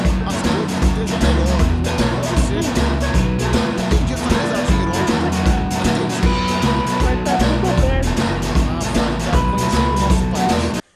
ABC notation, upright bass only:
X:1
M:4/4
L:1/8
Q:"Swing" 1/4=155
K:Bmix
V:1 name="Upright bass" clef=bass
F,,2 E,,2 D,,2 C,,2 | E,,2 B,,,2 G,,,2 C,,2 | B,,,2 D,, z E,,2 G,, z | F,,2 E,,2 G,,2 ^A,,2 |
F,,2 C,, z D,,2 B,,,2 | E,,,2 F,,,2 G,,,2 A,,,2 | B,,,2 C,,2 D,,2 E,, z |]